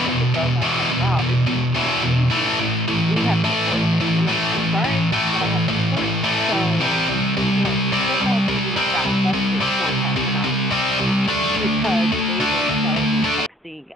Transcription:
X:1
M:4/4
L:1/8
Q:1/4=107
K:A
V:1 name="Distorted electric guitar" clef=bass
[E,,B,,] [E,,B,,] [E,,B,,E,] [E,,B,,] [E,,B,,] [E,,B,,] [E,,B,,E,] [E,,B,,] | [A,,E,A,] [A,,E,] [A,,E,] [A,,E,] [A,,E,A,] [A,,E,] [A,,E,] [A,,E,A,] | [A,,E,] [A,,E,] [A,,E,A,] [A,,E,] [A,,E,] [A,,E,] [A,,E,A,] [A,,E,] | [=C,=G,=C] [C,G,] [C,G,] [C,G,] [C,G,C] [C,G,] [C,G,] [C,G,C] |
[=C,=G,] [C,G,] [C,G,=C] [C,G,] [C,G,] [C,G,] [C,G,C] [C,G,] | [D,A,D] [D,A,] [D,A,] [D,A,] [D,A,D] [D,A,] [D,A,] [D,A,D] |]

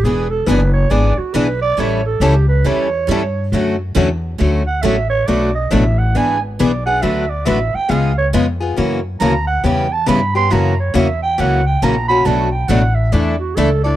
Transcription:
X:1
M:4/4
L:1/8
Q:"Swing" 1/4=138
K:D
V:1 name="Clarinet"
^G A B c d F B d | c A G B c4 | z4 z f e c | [K:Bm] d ^d e f ^g B =d f |
e d e g ^e c z2 | z2 ^a f g =a b =c' | ^a c e g f g a b | a g f e d F A d |]
V:2 name="Steel-string acoustic guitar"
[E,B,D^GB] z [E,B,DGB] z [E,B,DGB] z [E,B,DGB] z | [E,G,CEA] z [E,G,CEA] z [E,G,CEA] z [E,G,CEA] z | [D,A,CFA] z [D,A,CFA] z [D,A,CFA] z [D,A,CFA] z | [K:Bm] [B,,F,A,DFB] z [B,,F,A,DFB] z [E,B,D^GB] z [E,B,DGB] z |
[D,F,B,FA] z [D,F,B,FA] z [C,^G,B,^E^G] z [C,G,B,EG] z | [F,CE^A] z [F,CEA] z [C,G,B,EB] z [C,G,B,EB] z | [F,CE^A] z [F,CEA] z [F,CEA] z [F,CEA] z | [B,,F,A,DFB] z [B,,F,A,DFB] z [E,A,DEA] z [E,A,DEA] z |]
V:3 name="Steel-string acoustic guitar"
[E,B,D^G] z [E,B,DG] z [E,B,DG] z [E,B,DG] z | [E,G,CEA] z [E,G,CEA] z [E,G,CEA] z [E,G,CEA] z | [D,F,A,CF] z [D,F,A,CF] z [D,F,A,CF] z [D,F,A,CF] z | [K:Bm] [B,,F,A,DF] z [B,,F,A,DF] z [E,B,D^G] z [E,B,DG] [B,DG] |
[D,F,A,DFB] z [D,F,A,DFB] z [C,^G,B,^E^G] z [C,G,B,EG] [B,EG] | [C,E,^A,CF] z [C,E,A,CF] z [C,E,B,CG] z [C,E,B,CG] [B,CG] | [C,E,^A,CF] z [C,E,A,CF] z [C,E,A,CF] z [C,E,A,CF] [A,CF] | [B,,F,A,DF] z [B,,F,A,DF] z [E,A,DEA] z [E,A,DEA] [DEA] |]
V:4 name="Upright bass" clef=bass
E,,,2 F,,,2 ^G,,, z B,,,2 | A,,,2 C,,2 E,,2 G,,2 | F,,2 E,,2 D,,2 A,,,2 | [K:Bm] B,,,2 A,,,2 ^G,,,2 B,,,2 |
D,,2 A,,, z C,,2 ^E,,2 | F,,2 D,,2 E,,2 G,,2 | F,,2 E,,2 C,,2 ^A,,,2 | B,,,2 A,,,2 E,,2 C,,2 |]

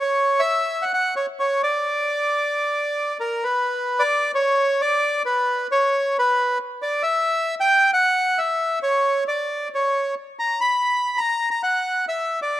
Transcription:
X:1
M:4/4
L:1/16
Q:1/4=134
K:Bm
V:1 name="Bandoneon"
c3 e4 f f2 c2 c2 d2- | d12 ^A2 B2- | B3 d3 c4 d4 B2- | B2 c4 B4 z2 d2 e2- |
e3 g3 f4 e4 c2- | c2 d4 c4 z2 ^a2 b2- | b3 ^a3 a f4 e3 d2 |]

